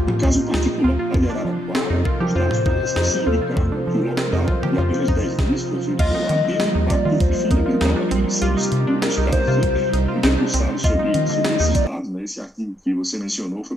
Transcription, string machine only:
Already playing: A#2 F3 A#3 F4
1.14 C3 C4
5.99 F3 G3 A#3 F4
8.42 C3 C4 G4
10.84 F3 A#3 F4

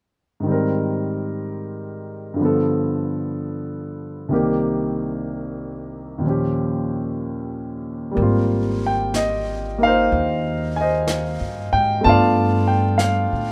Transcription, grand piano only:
0.40 G#2 D#3
0.46 G3 C4
0.52 A#4
2.34 G2 D3
2.40 F3 B3
2.45 A4
4.29 C2 C3 D#3 A#3
4.34 G4
6.18 D#2 A#2
6.24 F3 C#4
6.29 G4
8.11 G3 A#3
8.19 C4 F4
8.86 G5
9.16 D#5
9.78 A#3 D#4
9.83 A#4 C5 F5
10.76 G#5
10.81 C5 D#5
11.73 G5
12.01 A3 B3 D4 A5
12.06 F4 D5 F5
12.68 G5
12.98 F5

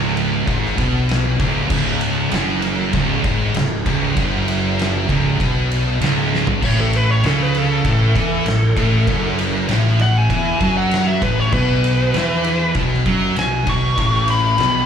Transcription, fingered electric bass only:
Already playing: C#1
0.47 G#1
0.78 B1
1.40 C#1
1.70 C#1
2.32 F#1
2.93 C#1
3.24 G#1
3.55 C#1
3.86 C#1
4.17 F#1
5.10 C#1
5.40 B1
6.01 C#1
6.62 A1
7.24 C#2
7.85 A1
8.16 E2
8.46 A1
8.76 A1
9.07 F#1
9.69 A1
10.30 E2
10.61 F#2
11.22 A1
11.53 B1
12.15 E2
12.75 B1
13.06 F#2
13.36 B1
13.67 B1
13.98 A1
14.59 B1

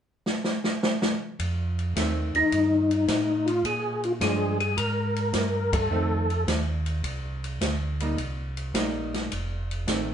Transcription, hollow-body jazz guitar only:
1.96 D#3 A3 C4
4.21 F3 G#3 D4
5.91 D#3 A3 C4
8.01 G3 A#3 D#4
8.74 G3 A#3 D#4
9.89 D#3 A3 C4

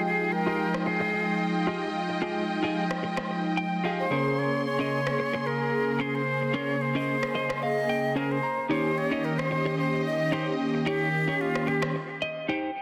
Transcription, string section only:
Already playing: G#3 F4 D#5 G5
4.11 A#3 G#4 C6
8.71 G4 D#5

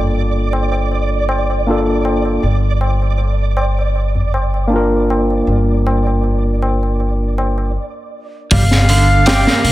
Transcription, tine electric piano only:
Already playing: A#3 D4 F4 A4
1.67 A#3 D4 F4 A4
4.68 A#3 D4
4.73 F4 A#4

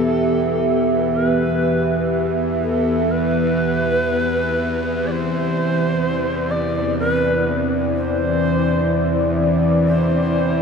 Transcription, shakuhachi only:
Already playing: A4
1.14 A#4
1.25 B4
2.62 A4
3.11 B4
5.06 D5
5.11 C5
6.51 D5
6.99 A#4
7.11 B4
7.96 C5
9.87 C5

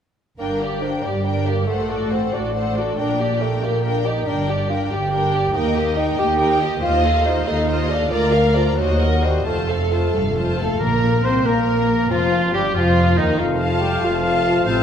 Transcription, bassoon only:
0.38 A#3
0.82 F3
1.03 G3
1.24 G3
1.45 A#3
1.67 A3
2.12 C4
2.33 D4
2.99 D4
3.41 A3
3.64 A#3
3.84 A#3
4.07 D#4
4.28 D4
4.70 F4
4.92 G4
5.56 A#3
5.97 D#4
6.18 G4
6.82 F4
7.25 D#4
7.47 D#4
7.90 D4
8.12 A#3
8.55 F3
8.78 F#3
9.23 G3
9.46 A3
10.80 A#3
11.24 C4
11.45 A#3
12.10 F3
12.54 G3
12.77 F3
13.17 D#3
13.39 A3

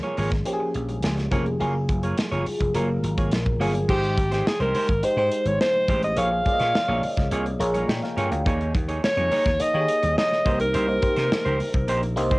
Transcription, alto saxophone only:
3.90 G4
4.33 G4
4.47 G#4
4.61 A#4
5.04 C5
5.47 C#5
5.61 C5
6.04 D#5
6.18 F5
9.05 C#5
9.62 D#5
10.18 D#5
10.60 A#4

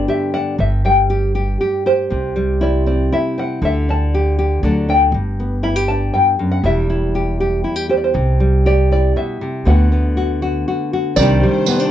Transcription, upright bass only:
0.59 G1
2.12 C2
3.62 D2
4.63 D2
5.12 G1
6.64 E1
8.15 C2
9.66 D2
11.17 C2

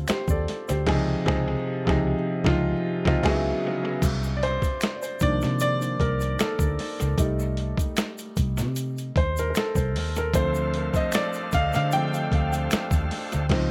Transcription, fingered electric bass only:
0.10 muted fingered electric bass stroke
0.29 D#2
0.70 D2
0.88 C#2
1.27 C#2
1.88 C#2
2.45 C#2
3.06 C#2
3.24 C#2
4.03 C2
5.22 C2
5.44 C3
6.01 C2
6.42 muted fingered electric bass stroke
6.60 D2
7.02 C#2
7.19 C2
8.38 C2
8.60 C3
9.17 D#2
9.76 C2
9.97 D#2
10.35 D2
11.54 D2
11.76 D3
12.33 D2
12.73 muted fingered electric bass stroke
12.92 D#2
13.34 D2
13.51 C#2

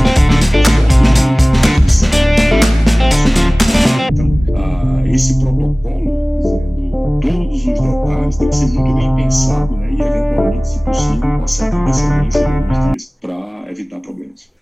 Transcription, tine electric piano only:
0.54 D4 F4 A4 D5
2.51 D4 F4 A4 E5
4.48 D4 F4 A4 D5
6.45 D4 F4 A4 E5
8.41 D4 F4 A4 D5
10.38 D4 F4 A4 E5
12.35 D4 F4 A4 D5

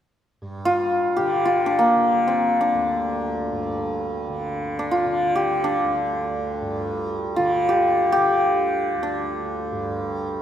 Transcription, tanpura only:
0.42 G2
1.19 D3
1.96 D3
2.75 D2
3.52 G2
4.29 D3
5.07 D3
5.84 D2
6.62 G2
7.39 D3
8.17 D3
8.95 D2
9.72 G2

